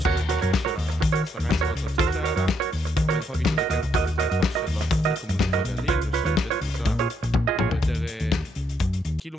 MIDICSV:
0, 0, Header, 1, 5, 480
1, 0, Start_track
1, 0, Key_signature, -6, "minor"
1, 0, Tempo, 486224
1, 51, Time_signature, 4, 2, 24, 8
1, 9082, End_track
2, 0, Start_track
2, 0, Title_t, "Clean electric guitar"
2, 0, Program_c, 0, 27
2, 50, Note_on_c, 0, 66, 91
2, 59, Note_on_c, 0, 70, 77
2, 65, Note_on_c, 0, 73, 94
2, 169, Note_off_c, 0, 73, 0
2, 179, Note_off_c, 0, 70, 0
2, 185, Note_off_c, 0, 66, 0
2, 283, Note_on_c, 0, 66, 64
2, 294, Note_on_c, 0, 70, 58
2, 297, Note_on_c, 0, 73, 66
2, 393, Note_off_c, 0, 66, 0
2, 396, Note_off_c, 0, 73, 0
2, 399, Note_off_c, 0, 70, 0
2, 408, Note_on_c, 0, 73, 58
2, 416, Note_on_c, 0, 70, 60
2, 425, Note_on_c, 0, 66, 51
2, 507, Note_off_c, 0, 73, 0
2, 511, Note_off_c, 0, 66, 0
2, 511, Note_off_c, 0, 70, 0
2, 640, Note_on_c, 0, 73, 80
2, 648, Note_on_c, 0, 70, 84
2, 654, Note_on_c, 0, 66, 73
2, 743, Note_off_c, 0, 66, 0
2, 749, Note_off_c, 0, 70, 0
2, 754, Note_off_c, 0, 73, 0
2, 1110, Note_on_c, 0, 73, 78
2, 1121, Note_on_c, 0, 70, 69
2, 1128, Note_on_c, 0, 66, 60
2, 1208, Note_off_c, 0, 66, 0
2, 1210, Note_off_c, 0, 70, 0
2, 1218, Note_off_c, 0, 73, 0
2, 1591, Note_on_c, 0, 73, 88
2, 1602, Note_on_c, 0, 70, 82
2, 1610, Note_on_c, 0, 66, 76
2, 1698, Note_off_c, 0, 66, 0
2, 1704, Note_off_c, 0, 70, 0
2, 1705, Note_off_c, 0, 73, 0
2, 1956, Note_on_c, 0, 66, 99
2, 1967, Note_on_c, 0, 70, 98
2, 1974, Note_on_c, 0, 73, 107
2, 2068, Note_off_c, 0, 73, 0
2, 2080, Note_off_c, 0, 70, 0
2, 2161, Note_off_c, 0, 66, 0
2, 2199, Note_on_c, 0, 66, 58
2, 2210, Note_on_c, 0, 70, 71
2, 2215, Note_on_c, 0, 73, 78
2, 2310, Note_off_c, 0, 66, 0
2, 2315, Note_off_c, 0, 70, 0
2, 2317, Note_off_c, 0, 73, 0
2, 2328, Note_on_c, 0, 73, 67
2, 2337, Note_on_c, 0, 70, 57
2, 2342, Note_on_c, 0, 66, 52
2, 2426, Note_off_c, 0, 73, 0
2, 2427, Note_off_c, 0, 66, 0
2, 2430, Note_off_c, 0, 70, 0
2, 2566, Note_on_c, 0, 73, 84
2, 2569, Note_on_c, 0, 70, 71
2, 2577, Note_on_c, 0, 66, 73
2, 2674, Note_off_c, 0, 66, 0
2, 2677, Note_off_c, 0, 70, 0
2, 2683, Note_off_c, 0, 73, 0
2, 3046, Note_on_c, 0, 73, 75
2, 3053, Note_on_c, 0, 70, 79
2, 3066, Note_on_c, 0, 66, 59
2, 3153, Note_off_c, 0, 66, 0
2, 3157, Note_off_c, 0, 70, 0
2, 3166, Note_off_c, 0, 73, 0
2, 3532, Note_on_c, 0, 75, 93
2, 3533, Note_on_c, 0, 70, 86
2, 3547, Note_on_c, 0, 66, 68
2, 3635, Note_off_c, 0, 66, 0
2, 3643, Note_off_c, 0, 70, 0
2, 3646, Note_on_c, 0, 66, 64
2, 3649, Note_off_c, 0, 75, 0
2, 3655, Note_on_c, 0, 70, 68
2, 3661, Note_on_c, 0, 75, 82
2, 3752, Note_off_c, 0, 66, 0
2, 3756, Note_off_c, 0, 70, 0
2, 3759, Note_off_c, 0, 75, 0
2, 3896, Note_on_c, 0, 66, 92
2, 3902, Note_on_c, 0, 70, 98
2, 3910, Note_on_c, 0, 75, 116
2, 4005, Note_off_c, 0, 75, 0
2, 4014, Note_off_c, 0, 70, 0
2, 4025, Note_off_c, 0, 66, 0
2, 4125, Note_on_c, 0, 66, 61
2, 4133, Note_on_c, 0, 70, 77
2, 4141, Note_on_c, 0, 75, 76
2, 4231, Note_off_c, 0, 66, 0
2, 4232, Note_off_c, 0, 75, 0
2, 4235, Note_off_c, 0, 70, 0
2, 4243, Note_on_c, 0, 75, 62
2, 4255, Note_on_c, 0, 70, 60
2, 4263, Note_on_c, 0, 66, 46
2, 4342, Note_off_c, 0, 75, 0
2, 4347, Note_off_c, 0, 70, 0
2, 4351, Note_off_c, 0, 66, 0
2, 4494, Note_on_c, 0, 75, 81
2, 4507, Note_on_c, 0, 70, 71
2, 4508, Note_on_c, 0, 66, 67
2, 4600, Note_off_c, 0, 66, 0
2, 4605, Note_off_c, 0, 70, 0
2, 4610, Note_off_c, 0, 75, 0
2, 4987, Note_on_c, 0, 75, 75
2, 4992, Note_on_c, 0, 70, 65
2, 5002, Note_on_c, 0, 66, 65
2, 5088, Note_off_c, 0, 66, 0
2, 5092, Note_off_c, 0, 70, 0
2, 5098, Note_off_c, 0, 75, 0
2, 5461, Note_on_c, 0, 75, 91
2, 5466, Note_on_c, 0, 70, 89
2, 5476, Note_on_c, 0, 66, 71
2, 5563, Note_off_c, 0, 66, 0
2, 5567, Note_off_c, 0, 70, 0
2, 5572, Note_off_c, 0, 75, 0
2, 5810, Note_on_c, 0, 65, 96
2, 5822, Note_on_c, 0, 71, 90
2, 5825, Note_on_c, 0, 73, 92
2, 5932, Note_off_c, 0, 73, 0
2, 5941, Note_off_c, 0, 65, 0
2, 5942, Note_off_c, 0, 71, 0
2, 6053, Note_on_c, 0, 65, 56
2, 6059, Note_on_c, 0, 71, 69
2, 6066, Note_on_c, 0, 73, 60
2, 6154, Note_off_c, 0, 65, 0
2, 6157, Note_off_c, 0, 71, 0
2, 6160, Note_off_c, 0, 73, 0
2, 6171, Note_on_c, 0, 73, 65
2, 6181, Note_on_c, 0, 71, 60
2, 6185, Note_on_c, 0, 65, 54
2, 6264, Note_off_c, 0, 73, 0
2, 6269, Note_off_c, 0, 71, 0
2, 6271, Note_off_c, 0, 65, 0
2, 6421, Note_on_c, 0, 73, 94
2, 6427, Note_on_c, 0, 71, 78
2, 6435, Note_on_c, 0, 65, 83
2, 6517, Note_off_c, 0, 65, 0
2, 6524, Note_off_c, 0, 71, 0
2, 6530, Note_off_c, 0, 73, 0
2, 6904, Note_on_c, 0, 73, 77
2, 6911, Note_on_c, 0, 68, 76
2, 6920, Note_on_c, 0, 65, 68
2, 6999, Note_off_c, 0, 65, 0
2, 7003, Note_off_c, 0, 68, 0
2, 7006, Note_off_c, 0, 73, 0
2, 7379, Note_on_c, 0, 75, 84
2, 7388, Note_on_c, 0, 68, 72
2, 7390, Note_on_c, 0, 65, 71
2, 7478, Note_off_c, 0, 65, 0
2, 7484, Note_off_c, 0, 68, 0
2, 7489, Note_on_c, 0, 65, 67
2, 7496, Note_off_c, 0, 75, 0
2, 7496, Note_on_c, 0, 68, 74
2, 7506, Note_on_c, 0, 73, 83
2, 7593, Note_off_c, 0, 65, 0
2, 7596, Note_off_c, 0, 68, 0
2, 7601, Note_off_c, 0, 73, 0
2, 9082, End_track
3, 0, Start_track
3, 0, Title_t, "Fingered electric bass"
3, 0, Program_c, 1, 33
3, 54, Note_on_c, 1, 39, 90
3, 362, Note_off_c, 1, 39, 0
3, 418, Note_on_c, 1, 42, 92
3, 513, Note_off_c, 1, 42, 0
3, 765, Note_on_c, 1, 39, 97
3, 969, Note_off_c, 1, 39, 0
3, 1011, Note_on_c, 1, 51, 96
3, 1213, Note_off_c, 1, 51, 0
3, 1372, Note_on_c, 1, 39, 91
3, 1469, Note_off_c, 1, 39, 0
3, 1486, Note_on_c, 1, 39, 99
3, 1690, Note_off_c, 1, 39, 0
3, 1728, Note_on_c, 1, 37, 89
3, 1969, Note_off_c, 1, 37, 0
3, 1969, Note_on_c, 1, 39, 97
3, 2278, Note_off_c, 1, 39, 0
3, 2334, Note_on_c, 1, 42, 88
3, 2430, Note_off_c, 1, 42, 0
3, 2695, Note_on_c, 1, 39, 82
3, 2894, Note_off_c, 1, 39, 0
3, 2931, Note_on_c, 1, 51, 108
3, 3131, Note_off_c, 1, 51, 0
3, 3298, Note_on_c, 1, 39, 81
3, 3391, Note_off_c, 1, 39, 0
3, 3409, Note_on_c, 1, 51, 112
3, 3515, Note_off_c, 1, 51, 0
3, 3650, Note_on_c, 1, 39, 101
3, 3755, Note_off_c, 1, 39, 0
3, 3775, Note_on_c, 1, 37, 87
3, 3890, Note_off_c, 1, 37, 0
3, 3890, Note_on_c, 1, 39, 98
3, 4197, Note_off_c, 1, 39, 0
3, 4259, Note_on_c, 1, 42, 82
3, 4351, Note_off_c, 1, 42, 0
3, 4614, Note_on_c, 1, 39, 89
3, 4812, Note_off_c, 1, 39, 0
3, 4845, Note_on_c, 1, 51, 112
3, 5046, Note_off_c, 1, 51, 0
3, 5222, Note_on_c, 1, 42, 93
3, 5312, Note_off_c, 1, 42, 0
3, 5327, Note_on_c, 1, 42, 114
3, 5527, Note_off_c, 1, 42, 0
3, 5570, Note_on_c, 1, 35, 97
3, 5769, Note_off_c, 1, 35, 0
3, 5807, Note_on_c, 1, 37, 99
3, 6115, Note_off_c, 1, 37, 0
3, 6172, Note_on_c, 1, 39, 90
3, 6266, Note_off_c, 1, 39, 0
3, 6527, Note_on_c, 1, 37, 80
3, 6767, Note_on_c, 1, 46, 105
3, 6781, Note_off_c, 1, 37, 0
3, 6967, Note_off_c, 1, 46, 0
3, 7134, Note_on_c, 1, 34, 92
3, 7228, Note_off_c, 1, 34, 0
3, 7243, Note_on_c, 1, 46, 114
3, 7350, Note_off_c, 1, 46, 0
3, 7487, Note_on_c, 1, 34, 104
3, 7593, Note_off_c, 1, 34, 0
3, 7619, Note_on_c, 1, 37, 87
3, 7711, Note_off_c, 1, 37, 0
3, 7727, Note_on_c, 1, 39, 81
3, 7929, Note_off_c, 1, 39, 0
3, 8099, Note_on_c, 1, 39, 77
3, 8300, Note_off_c, 1, 39, 0
3, 8450, Note_on_c, 1, 37, 76
3, 8652, Note_off_c, 1, 37, 0
3, 8693, Note_on_c, 1, 42, 88
3, 8895, Note_off_c, 1, 42, 0
3, 8932, Note_on_c, 1, 39, 72
3, 9082, Note_off_c, 1, 39, 0
3, 9082, End_track
4, 0, Start_track
4, 0, Title_t, "Muted clean electric guitar strokes"
4, 180, Note_on_c, 9, 29, 46
4, 279, Note_off_c, 9, 29, 0
4, 523, Note_on_c, 9, 29, 41
4, 621, Note_off_c, 9, 29, 0
4, 755, Note_on_c, 9, 29, 36
4, 853, Note_off_c, 9, 29, 0
4, 874, Note_on_c, 9, 29, 53
4, 973, Note_off_c, 9, 29, 0
4, 992, Note_on_c, 9, 29, 45
4, 1091, Note_off_c, 9, 29, 0
4, 1220, Note_on_c, 9, 29, 38
4, 1319, Note_off_c, 9, 29, 0
4, 1357, Note_on_c, 9, 29, 44
4, 1456, Note_off_c, 9, 29, 0
4, 1473, Note_on_c, 9, 29, 44
4, 1572, Note_off_c, 9, 29, 0
4, 1710, Note_on_c, 9, 29, 41
4, 1809, Note_off_c, 9, 29, 0
4, 1843, Note_on_c, 9, 29, 59
4, 1941, Note_off_c, 9, 29, 0
4, 2080, Note_on_c, 9, 29, 45
4, 2179, Note_off_c, 9, 29, 0
4, 2439, Note_on_c, 9, 29, 46
4, 2537, Note_off_c, 9, 29, 0
4, 2686, Note_on_c, 9, 29, 37
4, 2784, Note_off_c, 9, 29, 0
4, 2817, Note_on_c, 9, 29, 52
4, 2915, Note_off_c, 9, 29, 0
4, 2927, Note_on_c, 9, 29, 40
4, 3026, Note_off_c, 9, 29, 0
4, 3165, Note_on_c, 9, 29, 42
4, 3263, Note_off_c, 9, 29, 0
4, 3289, Note_on_c, 9, 29, 43
4, 3388, Note_off_c, 9, 29, 0
4, 3401, Note_on_c, 9, 29, 33
4, 3500, Note_off_c, 9, 29, 0
4, 3780, Note_on_c, 9, 29, 55
4, 3879, Note_off_c, 9, 29, 0
4, 4017, Note_on_c, 9, 29, 55
4, 4116, Note_off_c, 9, 29, 0
4, 4367, Note_on_c, 9, 29, 40
4, 4466, Note_off_c, 9, 29, 0
4, 4612, Note_on_c, 9, 29, 41
4, 4710, Note_off_c, 9, 29, 0
4, 4747, Note_on_c, 9, 29, 53
4, 4846, Note_off_c, 9, 29, 0
4, 4852, Note_on_c, 9, 29, 49
4, 4951, Note_off_c, 9, 29, 0
4, 5100, Note_on_c, 9, 29, 46
4, 5198, Note_off_c, 9, 29, 0
4, 5226, Note_on_c, 9, 29, 47
4, 5325, Note_off_c, 9, 29, 0
4, 5336, Note_on_c, 9, 29, 43
4, 5435, Note_off_c, 9, 29, 0
4, 5575, Note_on_c, 9, 29, 51
4, 5674, Note_off_c, 9, 29, 0
4, 5710, Note_on_c, 9, 29, 56
4, 5809, Note_off_c, 9, 29, 0
4, 5944, Note_on_c, 9, 29, 35
4, 6043, Note_off_c, 9, 29, 0
4, 6529, Note_on_c, 9, 29, 40
4, 6627, Note_off_c, 9, 29, 0
4, 6658, Note_on_c, 9, 29, 43
4, 6756, Note_off_c, 9, 29, 0
4, 6778, Note_on_c, 9, 29, 37
4, 6877, Note_off_c, 9, 29, 0
4, 7011, Note_on_c, 9, 29, 37
4, 7110, Note_off_c, 9, 29, 0
4, 7134, Note_on_c, 9, 29, 50
4, 7233, Note_off_c, 9, 29, 0
4, 7255, Note_on_c, 9, 29, 34
4, 7353, Note_off_c, 9, 29, 0
4, 9082, End_track
5, 0, Start_track
5, 0, Title_t, "Drums"
5, 46, Note_on_c, 9, 49, 82
5, 50, Note_on_c, 9, 36, 106
5, 145, Note_off_c, 9, 49, 0
5, 149, Note_off_c, 9, 36, 0
5, 169, Note_on_c, 9, 42, 50
5, 268, Note_off_c, 9, 42, 0
5, 289, Note_on_c, 9, 42, 84
5, 388, Note_off_c, 9, 42, 0
5, 416, Note_on_c, 9, 42, 48
5, 514, Note_off_c, 9, 42, 0
5, 528, Note_on_c, 9, 38, 124
5, 531, Note_on_c, 9, 36, 117
5, 627, Note_off_c, 9, 38, 0
5, 630, Note_off_c, 9, 36, 0
5, 666, Note_on_c, 9, 42, 56
5, 765, Note_off_c, 9, 42, 0
5, 776, Note_on_c, 9, 46, 70
5, 875, Note_off_c, 9, 46, 0
5, 905, Note_on_c, 9, 42, 53
5, 1004, Note_off_c, 9, 42, 0
5, 1010, Note_on_c, 9, 36, 118
5, 1010, Note_on_c, 9, 42, 89
5, 1108, Note_off_c, 9, 36, 0
5, 1109, Note_off_c, 9, 42, 0
5, 1140, Note_on_c, 9, 42, 51
5, 1238, Note_off_c, 9, 42, 0
5, 1249, Note_on_c, 9, 42, 65
5, 1348, Note_off_c, 9, 42, 0
5, 1382, Note_on_c, 9, 42, 49
5, 1481, Note_off_c, 9, 42, 0
5, 1487, Note_on_c, 9, 36, 94
5, 1499, Note_on_c, 9, 38, 112
5, 1585, Note_off_c, 9, 36, 0
5, 1598, Note_off_c, 9, 38, 0
5, 1626, Note_on_c, 9, 42, 45
5, 1725, Note_off_c, 9, 42, 0
5, 1743, Note_on_c, 9, 42, 75
5, 1842, Note_off_c, 9, 42, 0
5, 1856, Note_on_c, 9, 42, 41
5, 1955, Note_off_c, 9, 42, 0
5, 1968, Note_on_c, 9, 36, 113
5, 1973, Note_on_c, 9, 42, 75
5, 2067, Note_off_c, 9, 36, 0
5, 2071, Note_off_c, 9, 42, 0
5, 2095, Note_on_c, 9, 42, 54
5, 2194, Note_off_c, 9, 42, 0
5, 2225, Note_on_c, 9, 42, 71
5, 2324, Note_off_c, 9, 42, 0
5, 2342, Note_on_c, 9, 42, 51
5, 2441, Note_off_c, 9, 42, 0
5, 2451, Note_on_c, 9, 36, 107
5, 2455, Note_on_c, 9, 38, 115
5, 2549, Note_off_c, 9, 36, 0
5, 2554, Note_off_c, 9, 38, 0
5, 2586, Note_on_c, 9, 42, 61
5, 2684, Note_off_c, 9, 42, 0
5, 2690, Note_on_c, 9, 46, 73
5, 2789, Note_off_c, 9, 46, 0
5, 2832, Note_on_c, 9, 42, 54
5, 2929, Note_on_c, 9, 36, 116
5, 2930, Note_off_c, 9, 42, 0
5, 2931, Note_on_c, 9, 42, 79
5, 3028, Note_off_c, 9, 36, 0
5, 3030, Note_off_c, 9, 42, 0
5, 3063, Note_on_c, 9, 42, 49
5, 3161, Note_off_c, 9, 42, 0
5, 3175, Note_on_c, 9, 42, 59
5, 3273, Note_off_c, 9, 42, 0
5, 3297, Note_on_c, 9, 42, 45
5, 3396, Note_off_c, 9, 42, 0
5, 3405, Note_on_c, 9, 36, 95
5, 3411, Note_on_c, 9, 38, 124
5, 3503, Note_off_c, 9, 36, 0
5, 3510, Note_off_c, 9, 38, 0
5, 3541, Note_on_c, 9, 42, 49
5, 3640, Note_off_c, 9, 42, 0
5, 3657, Note_on_c, 9, 42, 68
5, 3756, Note_off_c, 9, 42, 0
5, 3777, Note_on_c, 9, 42, 43
5, 3876, Note_off_c, 9, 42, 0
5, 3889, Note_on_c, 9, 36, 104
5, 3896, Note_on_c, 9, 42, 87
5, 3988, Note_off_c, 9, 36, 0
5, 3994, Note_off_c, 9, 42, 0
5, 4019, Note_on_c, 9, 42, 54
5, 4118, Note_off_c, 9, 42, 0
5, 4142, Note_on_c, 9, 42, 78
5, 4241, Note_off_c, 9, 42, 0
5, 4259, Note_on_c, 9, 42, 51
5, 4358, Note_off_c, 9, 42, 0
5, 4369, Note_on_c, 9, 36, 115
5, 4371, Note_on_c, 9, 38, 115
5, 4467, Note_off_c, 9, 36, 0
5, 4469, Note_off_c, 9, 38, 0
5, 4505, Note_on_c, 9, 42, 57
5, 4604, Note_off_c, 9, 42, 0
5, 4606, Note_on_c, 9, 46, 76
5, 4705, Note_off_c, 9, 46, 0
5, 4744, Note_on_c, 9, 38, 39
5, 4744, Note_on_c, 9, 42, 59
5, 4843, Note_off_c, 9, 38, 0
5, 4843, Note_off_c, 9, 42, 0
5, 4846, Note_on_c, 9, 36, 126
5, 4846, Note_on_c, 9, 42, 85
5, 4944, Note_off_c, 9, 42, 0
5, 4945, Note_off_c, 9, 36, 0
5, 4973, Note_on_c, 9, 42, 44
5, 5071, Note_off_c, 9, 42, 0
5, 5092, Note_on_c, 9, 42, 65
5, 5190, Note_off_c, 9, 42, 0
5, 5223, Note_on_c, 9, 42, 51
5, 5322, Note_off_c, 9, 42, 0
5, 5324, Note_on_c, 9, 36, 99
5, 5335, Note_on_c, 9, 38, 109
5, 5423, Note_off_c, 9, 36, 0
5, 5434, Note_off_c, 9, 38, 0
5, 5460, Note_on_c, 9, 42, 44
5, 5559, Note_off_c, 9, 42, 0
5, 5579, Note_on_c, 9, 42, 69
5, 5678, Note_off_c, 9, 42, 0
5, 5692, Note_on_c, 9, 42, 44
5, 5791, Note_off_c, 9, 42, 0
5, 5806, Note_on_c, 9, 36, 110
5, 5810, Note_on_c, 9, 42, 79
5, 5905, Note_off_c, 9, 36, 0
5, 5909, Note_off_c, 9, 42, 0
5, 5937, Note_on_c, 9, 42, 53
5, 6036, Note_off_c, 9, 42, 0
5, 6062, Note_on_c, 9, 42, 75
5, 6161, Note_off_c, 9, 42, 0
5, 6179, Note_on_c, 9, 42, 48
5, 6277, Note_off_c, 9, 42, 0
5, 6289, Note_on_c, 9, 36, 108
5, 6289, Note_on_c, 9, 38, 116
5, 6387, Note_off_c, 9, 36, 0
5, 6388, Note_off_c, 9, 38, 0
5, 6429, Note_on_c, 9, 42, 57
5, 6528, Note_off_c, 9, 42, 0
5, 6530, Note_on_c, 9, 46, 75
5, 6629, Note_off_c, 9, 46, 0
5, 6671, Note_on_c, 9, 42, 53
5, 6765, Note_off_c, 9, 42, 0
5, 6765, Note_on_c, 9, 42, 86
5, 6768, Note_on_c, 9, 36, 109
5, 6864, Note_off_c, 9, 42, 0
5, 6867, Note_off_c, 9, 36, 0
5, 6899, Note_on_c, 9, 42, 49
5, 6998, Note_off_c, 9, 42, 0
5, 7010, Note_on_c, 9, 42, 61
5, 7108, Note_off_c, 9, 42, 0
5, 7142, Note_on_c, 9, 42, 48
5, 7241, Note_off_c, 9, 42, 0
5, 7243, Note_on_c, 9, 36, 95
5, 7249, Note_on_c, 9, 48, 62
5, 7342, Note_off_c, 9, 36, 0
5, 7348, Note_off_c, 9, 48, 0
5, 7490, Note_on_c, 9, 45, 95
5, 7589, Note_off_c, 9, 45, 0
5, 7614, Note_on_c, 9, 43, 100
5, 7713, Note_off_c, 9, 43, 0
5, 7721, Note_on_c, 9, 42, 69
5, 7725, Note_on_c, 9, 36, 92
5, 7819, Note_off_c, 9, 42, 0
5, 7824, Note_off_c, 9, 36, 0
5, 7845, Note_on_c, 9, 42, 42
5, 7944, Note_off_c, 9, 42, 0
5, 7970, Note_on_c, 9, 42, 61
5, 8069, Note_off_c, 9, 42, 0
5, 8093, Note_on_c, 9, 42, 45
5, 8191, Note_off_c, 9, 42, 0
5, 8211, Note_on_c, 9, 36, 102
5, 8213, Note_on_c, 9, 38, 100
5, 8309, Note_off_c, 9, 36, 0
5, 8311, Note_off_c, 9, 38, 0
5, 8341, Note_on_c, 9, 42, 47
5, 8440, Note_off_c, 9, 42, 0
5, 8443, Note_on_c, 9, 42, 57
5, 8542, Note_off_c, 9, 42, 0
5, 8581, Note_on_c, 9, 42, 43
5, 8680, Note_off_c, 9, 42, 0
5, 8683, Note_on_c, 9, 42, 72
5, 8690, Note_on_c, 9, 36, 94
5, 8782, Note_off_c, 9, 42, 0
5, 8789, Note_off_c, 9, 36, 0
5, 8818, Note_on_c, 9, 42, 46
5, 8917, Note_off_c, 9, 42, 0
5, 8931, Note_on_c, 9, 42, 53
5, 9030, Note_off_c, 9, 42, 0
5, 9082, End_track
0, 0, End_of_file